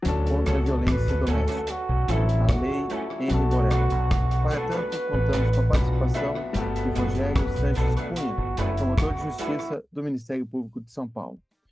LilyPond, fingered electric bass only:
\new Staff \with { instrumentName = "Fingered electric bass" } { \clef bass \time 4/4 \key d \major \tempo 4 = 74 d,8 cis,8 a,,16 d,16 d,16 r8 b,,16 a,,8 r4 | b,,8. b,,8. r8. a,,16 a,,8 b,,8 r8 | g,,8 fis,,8 fis,,16 b,,16 b,,16 r8 g,,16 fis,,8 r4 | }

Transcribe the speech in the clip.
contra a violência doméstica, a Lei Henri Borel. Para tanto, contamos com a participação de Rogério Sanches Cunha, promotor de justiça do Ministério Público de São Paulo.